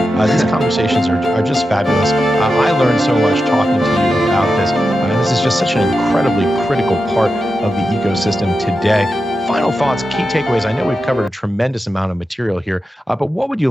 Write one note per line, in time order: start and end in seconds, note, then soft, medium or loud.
0.00 1.84 F2 medium
0.00 0.59 A3 loud
0.00 1.83 C4 medium
0.00 1.84 A4 medium
0.00 1.83 F5 medium
0.13 0.38 C4 medium
0.28 0.54 C3 medium
0.28 0.36 A4 medium
0.28 0.36 F5 medium
0.45 0.70 F4 medium
0.58 0.90 A#3 loud
0.58 0.68 A4 medium
0.58 0.69 F5 medium
0.62 0.87 A4 medium
0.77 1.02 F4 medium
0.89 1.22 C4 loud
0.89 1.17 C4 medium
0.89 0.99 A4 medium
0.94 1.02 F5 medium
1.09 1.34 F4 medium
1.23 1.31 A4 medium
1.23 1.50 A4 medium
1.23 1.32 F5 medium
1.40 1.65 F4 medium
1.54 1.81 C4 medium
1.54 1.63 A4 medium
1.54 1.62 F5 medium
1.71 1.87 F4 medium
1.85 3.77 D2 medium
1.85 5.72 C4 medium
1.85 5.72 A4 medium
1.85 2.04 A4 medium
1.85 2.51 A4 loud
1.85 2.04 D5 medium
1.85 5.72 F5 medium
2.02 2.29 F4 medium
2.02 2.20 C5 medium
2.02 2.19 F5 medium
2.18 2.45 C4 medium
2.18 2.35 A4 medium
2.18 2.35 D5 medium
2.34 2.61 F4 medium
2.34 2.49 C5 medium
2.34 2.50 F5 medium
2.49 2.84 F4 loud
2.49 2.67 A4 medium
2.49 2.77 A4 medium
2.49 2.67 D5 medium
2.66 2.93 F4 medium
2.66 2.82 C5 medium
2.66 2.83 F5 medium
2.81 3.09 C4 medium
2.81 3.50 D4 loud
2.81 3.00 A4 medium
2.81 3.00 D5 medium
2.99 3.25 F4 medium
2.99 3.14 C5 medium
2.99 3.15 F5 medium
3.14 3.32 A4 medium
3.14 3.42 A4 medium
3.14 3.35 D5 medium
3.31 3.58 F4 medium
3.31 3.48 C5 medium
3.31 3.50 F5 medium
3.47 3.74 C4 medium
3.47 3.82 C4 loud
3.47 3.65 A4 medium
3.47 3.66 D5 medium
3.64 3.90 F4 medium
3.64 3.79 C5 medium
3.64 3.79 F5 medium
3.79 5.73 D2 medium
3.79 4.44 F4 loud
3.79 3.97 A4 medium
3.79 3.98 D5 medium
3.96 4.22 C4 medium
3.96 4.12 C5 medium
3.96 4.13 F5 medium
4.11 4.38 A2 medium
4.11 4.28 A4 medium
4.11 4.28 D5 medium
4.27 4.54 F4 medium
4.27 4.41 C5 medium
4.27 4.42 F5 medium
4.42 4.77 D#4 loud
4.42 4.61 A4 medium
4.42 4.70 A4 medium
4.42 4.58 D5 medium
4.57 4.86 F4 medium
4.57 4.76 C5 medium
4.57 4.77 F5 medium
4.74 5.09 G3 loud
4.74 5.02 C4 medium
4.74 4.92 A4 medium
4.74 4.93 D5 medium
4.90 5.19 F4 medium
4.90 5.06 C5 medium
4.90 5.09 F5 medium
5.06 5.74 F3 medium
5.06 5.25 A4 medium
5.06 5.36 A4 medium
5.06 5.28 D5 medium
5.24 5.53 F4 medium
5.24 5.43 C5 medium
5.24 5.46 F5 medium
5.41 5.70 C4 medium
5.41 5.60 A4 medium
5.41 5.62 D5 medium
5.59 5.76 F4 medium
5.59 5.74 C5 medium
5.59 5.75 F5 medium
5.75 7.74 A#1 medium
5.75 9.82 G3 medium
5.75 6.42 D4 loud
5.75 5.93 G4 medium
5.75 9.80 G4 medium
5.75 9.77 F5 medium
5.75 5.94 G5 medium
5.92 6.10 F4 medium
5.92 6.19 F4 medium
5.92 6.12 F5 medium
6.09 6.36 A#3 soft
6.09 6.27 G4 medium
6.09 6.29 G5 medium
6.25 6.52 F4 soft
6.25 6.41 F4 medium
6.25 6.41 F5 medium
6.40 6.76 A#3 medium
6.40 6.61 G4 medium
6.40 6.69 G4 medium
6.40 6.59 G5 medium
6.58 6.86 F4 medium
6.58 6.78 F4 medium
6.58 6.76 F5 medium
6.74 7.75 A3 medium
6.74 7.03 A#3 soft
6.74 6.95 G4 medium
6.74 6.92 G5 medium
6.90 7.20 F4 soft
6.90 7.10 F4 medium
6.90 7.07 F5 medium
7.08 7.37 G4 soft
7.08 7.27 G4 soft
7.08 7.27 G5 soft
7.26 7.45 F4 medium
7.26 7.54 F4 soft
7.26 7.42 F5 medium
7.41 7.71 A#3 soft
7.41 7.62 G4 soft
7.41 7.60 G5 medium
7.59 7.76 F4 soft
7.59 7.88 F4 soft
7.59 7.73 F5 soft
7.74 8.77 G3 medium
7.74 7.96 G4 soft
7.74 7.93 G5 soft
7.79 9.78 A#1 medium
7.92 8.22 A#3 soft
7.92 8.13 F4 soft
7.92 8.11 F5 soft
8.09 8.40 F2 soft
8.09 8.30 G4 soft
8.09 8.28 G5 soft
8.27 8.45 F4 soft
8.27 8.57 F4 soft
8.27 8.44 F5 soft
8.44 8.64 G4 soft
8.44 8.74 G4 soft
8.44 8.63 G5 soft
8.62 8.81 F4 soft
8.62 8.91 F4 soft
8.62 8.78 F5 soft
8.79 9.08 A#3 soft
8.79 8.98 G4 soft
8.79 9.13 A5 medium
8.96 9.13 F4 soft
8.96 9.25 F4 soft
9.11 9.32 G4 soft
9.11 9.42 G4 soft
9.11 9.49 G5 medium
9.31 9.50 F4 medium
9.31 9.59 F4 soft
9.47 9.75 A#3 soft
9.47 9.65 G4 soft
9.47 9.81 F5 medium
9.63 9.80 F4 soft
9.63 9.82 F4 soft
9.80 11.28 C2 medium
9.80 10.81 C4 medium
9.80 11.28 C4 medium
9.80 11.28 G4 medium
9.80 10.81 A4 medium
9.80 10.82 A4 medium
9.80 11.28 D#5 medium
10.14 10.67 G3 soft
10.14 10.45 G5 medium
10.46 10.99 C5 soft
10.46 10.77 F5 medium
10.79 11.28 A#3 medium
10.79 11.11 G4 medium
10.79 11.14 G4 soft
10.79 11.28 D#5 medium
11.12 11.28 F4 medium
11.12 11.28 G4 medium
11.12 11.28 C5 medium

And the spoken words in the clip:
Uh, these conversations are, are just fabulous. Uh, I learned so much talking to you about this. Uh, and this is just such an incredibly critical part of the ecosystem today. Final thoughts, key takeaways. I know we've covered a tremendous amount of material here, uh, but what would you